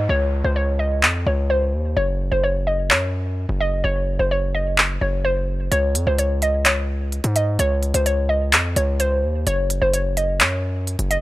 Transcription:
0.00 downlifter medium
0.09 0.43 C#2 loud
0.09 0.42 C#5 loud
0.44 1.04 C#2 loud
0.44 0.55 C5 medium
0.56 0.77 C#5 medium
0.79 1.23 D#5 medium
1.03 1.25 F2 loud
1.03 clap loud
1.26 1.75 C#2 loud
1.26 1.48 C#5 medium
1.50 1.94 C5 medium
1.73 1.96 D#2 loud
1.97 2.30 F#1 loud
1.97 2.30 C#5 loud
2.32 2.92 F#1 loud
2.32 2.42 C5 medium
2.43 2.65 C#5 medium
2.67 2.88 D#5 medium
2.91 3.46 F#2 loud
2.91 3.57 C#5 medium
2.91 clap loud
3.49 3.83 F#1 loud
3.60 3.82 D#5 medium
3.84 4.18 F#1 loud
3.84 4.17 C#5 loud
4.19 4.98 F#1 loud
4.19 4.30 C5 medium
4.31 4.52 C#5 loud
4.55 4.99 D#5 medium
4.78 clap loud
5.01 5.69 F#1 loud
5.01 5.23 C#5 medium
5.25 5.69 C5 medium
5.71 5.97 C#2 loud
5.71 6.05 C#5 loud
5.71 closed hi-hat medium
5.95 6.06 F2 loud
5.95 closed hi-hat medium
6.07 7.20 C#2 loud
6.07 6.18 C5 medium
6.19 6.40 C#5 medium
6.19 closed hi-hat medium
6.42 6.63 D#5 medium
6.42 closed hi-hat medium
6.65 7.32 C#5 medium
6.65 clap loud
6.65 closed hi-hat medium
7.12 closed hi-hat soft
7.24 7.58 G#2 loud
7.24 closed hi-hat medium
7.36 7.57 D#5 medium
7.36 closed hi-hat medium
7.59 7.93 C#2 loud
7.59 7.92 C#5 loud
7.59 closed hi-hat medium
7.83 closed hi-hat soft
7.94 8.54 C#2 loud
7.94 8.05 C5 medium
7.94 closed hi-hat medium
8.06 8.27 C#5 medium
8.06 closed hi-hat medium
8.29 8.73 D#5 medium
8.53 8.75 F2 loud
8.53 clap loud
8.53 closed hi-hat medium
8.76 9.25 C#2 loud
8.76 8.98 C#5 medium
8.76 closed hi-hat medium
9.00 9.44 C5 medium
9.00 closed hi-hat medium
9.23 9.46 D#2 loud
9.47 9.80 F#1 loud
9.47 9.80 C#5 loud
9.47 closed hi-hat medium
9.70 closed hi-hat medium
9.82 10.42 F#1 loud
9.82 9.92 C5 medium
9.94 10.15 C#5 medium
9.94 closed hi-hat medium
10.17 10.38 D#5 medium
10.17 closed hi-hat medium
10.40 10.96 F#2 loud
10.40 11.07 C#5 medium
10.40 clap loud
10.40 closed hi-hat medium
10.87 closed hi-hat soft
10.99 11.21 F#1 loud
10.99 closed hi-hat medium
11.11 11.21 D#5 medium
11.11 closed hi-hat medium

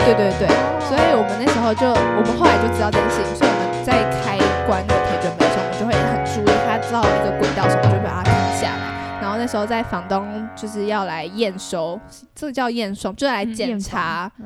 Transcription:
0.00 0.26 B1 loud
0.00 0.75 B2 medium
0.00 0.37 F#4 medium
0.00 0.37 A#4 medium
0.00 0.37 B4 medium
0.00 0.37 C#5 medium
0.00 0.37 D#5 medium
0.00 0.28 G#5 medium
0.00 kick loud
0.00 closed hi-hat loud
0.29 0.46 D#2 medium
0.29 closed hi-hat medium
0.48 0.90 F#1 medium
0.48 0.86 F#4 medium
0.48 0.86 A#4 medium
0.48 0.86 B4 medium
0.48 0.86 C#5 medium
0.48 0.86 D#5 loud
0.48 snare loud
0.48 closed hi-hat medium
0.80 closed hi-hat medium
0.97 1.39 A#1 loud
0.97 1.35 F#4 medium
0.97 1.35 A#4 medium
0.97 1.35 B4 medium
0.97 1.35 C#5 medium
0.97 1.35 F5 loud
0.97 kick loud
0.97 closed hi-hat medium
1.29 closed hi-hat medium
1.45 1.87 F#1 medium
1.45 1.76 A#5 medium
1.45 1.76 D#6 medium
1.45 snare loud
1.45 closed hi-hat loud
1.62 snare soft
1.77 2.24 F5 medium
1.77 2.24 A#5 medium
1.77 closed hi-hat medium
1.95 2.21 A#1 loud
1.95 2.71 A#2 medium
1.95 2.32 F4 medium
1.95 2.33 G#4 medium
1.95 2.32 A#4 medium
1.95 2.33 B4 medium
1.95 2.33 D5 medium
1.95 kick loud
1.95 closed hi-hat loud
2.25 2.41 D2 loud
2.25 closed hi-hat medium
2.43 2.85 F2 loud
2.43 2.81 F4 medium
2.43 2.81 G#4 medium
2.43 2.82 A#4 medium
2.43 2.82 B4 medium
2.43 2.82 F5 loud
2.43 snare loud
2.43 closed hi-hat medium
2.75 closed hi-hat medium
2.92 3.34 D2 loud
2.92 3.30 F4 medium
2.92 3.30 G#4 medium
2.92 3.30 A#4 medium
2.92 3.31 B4 medium
2.92 3.31 D5 medium
2.92 kick loud
2.92 closed hi-hat medium
3.08 snare soft
3.25 closed hi-hat medium
3.41 3.68 A#1 medium
3.41 3.79 F4 medium
3.41 3.79 G#4 medium
3.41 3.79 A#4 medium
3.41 3.79 B4 medium
3.41 3.79 F5 loud
3.41 snare loud
3.41 closed hi-hat loud
3.58 snare soft
3.72 3.88 B1 medium
3.72 closed hi-hat medium
3.90 4.17 C2 loud
3.90 4.67 C3 medium
3.90 4.28 F#4 medium
3.90 4.28 G#4 medium
3.90 4.28 B4 medium
3.90 4.28 C5 medium
3.90 4.28 E5 medium
3.90 kick loud
3.90 closed hi-hat medium
4.21 4.37 G#1 medium
4.21 closed hi-hat medium
4.39 4.89 E1 loud
4.39 4.77 F#4 medium
4.39 4.77 G#4 medium
4.39 4.77 B4 medium
4.39 4.77 C5 medium
4.39 4.77 D5 loud
4.39 snare loud
4.39 closed hi-hat medium
4.72 closed hi-hat medium
4.89 5.16 F#1 loud
4.89 5.27 F#4 medium
4.89 5.27 G#4 medium
4.89 5.28 B4 medium
4.89 5.28 C5 medium
4.89 5.28 D5 medium
4.89 kick loud
4.89 closed hi-hat loud
5.06 snare soft
5.20 5.37 A1 medium
5.20 closed hi-hat medium
5.40 5.68 B1 medium
5.40 5.80 F#4 medium
5.40 5.80 G#4 medium
5.40 5.80 B4 medium
5.40 5.80 C5 medium
5.40 5.80 E5 medium
5.40 snare loud
5.40 closed hi-hat loud
5.57 snare soft
5.72 5.89 B1 medium
5.72 closed hi-hat medium
5.92 6.21 C#2 loud
5.92 6.78 C#3 medium
5.92 6.33 F#4 medium
5.92 6.34 G#4 medium
5.92 6.33 B4 medium
5.92 6.34 C#5 medium
5.92 6.34 F#5 loud
5.92 kick loud
5.92 closed hi-hat loud
6.25 6.43 F#1 loud
6.25 closed hi-hat medium
6.47 6.95 G#1 medium
6.47 6.89 F#4 medium
6.47 6.89 G#4 medium
6.47 6.90 B4 medium
6.47 6.90 C#5 medium
6.47 6.90 F5 loud
6.47 kick medium
6.47 snare loud
6.47 closed hi-hat medium
6.82 closed hi-hat medium
7.03 7.53 C#2 loud
7.03 7.98 C#3 medium
7.03 7.48 F#4 medium
7.03 7.48 G#4 medium
7.03 7.48 B4 medium
7.03 7.48 C#5 medium
7.03 7.48 D#5 loud
7.03 kick loud
7.03 snare medium
7.43 snare medium
7.62 7.95 B1 medium
7.62 8.10 F#4 medium
7.62 8.10 G#4 medium
7.62 8.10 B4 medium
7.62 8.10 C#5 medium
7.62 8.10 D#5 medium
7.62 mid tom medium
7.83 floor tom loud
8.00 8.21 F1 medium
8.24 12.04 F#1 loud
8.24 12.05 F#2 medium
8.24 12.03 F#4 medium
8.24 12.05 G#4 medium
8.24 12.06 A#4 medium
8.24 kick loud
8.24 floor tom loud
8.24 crash medium
8.28 12.07 F5 loud

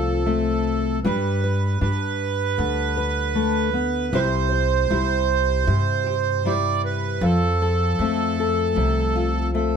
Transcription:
0.00 1.00 C2 medium
0.00 1.00 C3 medium
0.00 1.00 F3 medium
0.00 0.25 A3 medium
0.00 0.26 C4 medium
0.00 0.99 F4 medium
0.00 1.00 A4 medium
0.00 1.05 A4 medium
0.26 0.99 A3 medium
0.26 1.04 C4 medium
1.04 1.78 G2 medium
1.04 3.35 G3 medium
1.04 1.81 D4 medium
1.04 1.82 G4 medium
1.04 1.79 B4 medium
1.04 1.43 B4 medium
1.44 2.21 B4 medium
1.81 2.55 G2 medium
1.81 4.09 D4 medium
1.81 4.09 G4 medium
1.81 4.20 B4 loud
2.58 4.09 D2 medium
2.58 4.13 D3 medium
2.97 4.09 B4 medium
3.35 3.73 A3 medium
3.74 4.13 B3 medium
4.13 4.87 C2 loud
4.13 5.66 C3 medium
4.13 4.89 G3 medium
4.13 4.90 E4 medium
4.13 6.05 G4 medium
4.13 6.53 C5 loud
4.13 4.51 C5 medium
4.52 7.62 C5 medium
4.90 5.64 C2 medium
4.90 6.44 G3 medium
4.90 6.45 E4 medium
5.67 7.18 G2 medium
5.67 7.18 C3 medium
6.06 7.18 G4 medium
6.45 7.23 G3 medium
6.45 7.19 E4 medium
6.45 6.82 D5 loud
6.85 7.24 B4 medium
7.21 7.95 F2 loud
7.21 9.76 F3 medium
7.21 9.51 A4 loud
7.62 8.39 A4 medium
7.99 8.73 F2 medium
7.99 9.53 A3 medium
7.99 9.54 C4 medium
8.40 9.76 A4 medium
8.76 9.76 C2 medium
8.76 9.76 C3 medium
9.16 9.76 F4 medium
9.54 9.76 A3 medium
9.54 9.76 C4 medium
9.54 9.76 A4 medium

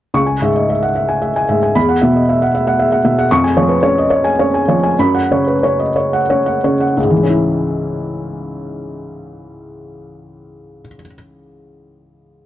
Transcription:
0.14 1.71 C#2 soft
0.14 0.36 C#6 medium
0.26 0.49 G#5 soft
0.42 0.85 G#2 soft
0.42 0.64 E5 soft
0.56 0.69 D#5 soft
0.70 0.91 E5 soft
0.83 0.96 F#5 soft
0.96 1.17 E5 soft
1.09 1.30 G#5 soft
1.22 1.43 E5 soft
1.36 1.57 G#5 soft
1.49 1.76 G#2 soft
1.49 1.70 E5 soft
1.63 1.76 G#5 soft
1.75 3.25 E2 soft
1.75 1.96 B5 medium
1.89 2.09 F#5 soft
2.02 2.43 B2 soft
2.02 2.22 E5 soft
2.16 2.28 D#5 soft
2.29 2.48 E5 medium
2.42 2.54 F#5 soft
2.55 2.74 E5 soft
2.67 2.87 F#5 soft
2.79 2.99 E5 medium
2.92 3.12 F#5 medium
3.05 3.30 B2 soft
3.05 3.25 E5 medium
3.19 3.30 F#5 medium
3.31 4.93 F2 medium
3.31 3.51 C#6 medium
3.44 3.64 G#5 medium
3.57 3.98 F3 medium
3.57 3.77 C#5 medium
3.69 3.82 B4 soft
3.83 4.25 C#4 medium
3.83 4.03 C#5 medium
3.98 4.10 D#5 soft
4.10 4.31 C#5 medium
4.24 4.46 G#5 medium
4.39 4.85 C#4 soft
4.39 4.61 C#5 medium
4.54 4.76 G#5 medium
4.68 4.98 F3 soft
4.68 4.91 C#5 soft
4.83 4.97 G#5 soft
4.99 6.94 F#2 medium
4.99 5.23 B5 medium
5.15 5.39 F#5 soft
5.31 5.82 C#3 soft
5.31 5.56 C#5 soft
5.47 5.62 B4 soft
5.63 6.16 C#4 soft
5.63 5.88 C#5 soft
5.79 5.95 D#5 soft
5.96 6.22 C#5 soft
6.13 6.39 F#5 soft
6.30 6.85 C#4 soft
6.30 6.57 C#5 soft
6.46 6.74 F#5 soft
6.64 6.98 C#3 soft
6.64 6.91 C#5 soft
6.80 6.97 F#5 soft
6.97 10.81 C#2 medium
7.04 10.88 G#2 soft
7.10 10.94 E3 soft
7.16 11.00 G#3 soft
7.23 11.07 C#4 soft
7.29 11.13 E4 soft

